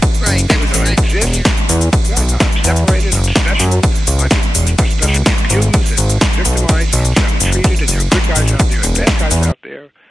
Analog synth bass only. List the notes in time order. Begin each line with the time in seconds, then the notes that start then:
0.26 F#1
0.74 A1
1.21 E1
1.69 E2
2.17 B1
2.64 E2
3.12 F#1
3.59 F#2
4.07 C#2
4.55 E1
5.02 C#2
5.50 G#1
5.98 G#1
6.45 B1
6.93 B1
7.41 F#1
7.88 F#1
8.36 A1
8.83 E1
9.31 E2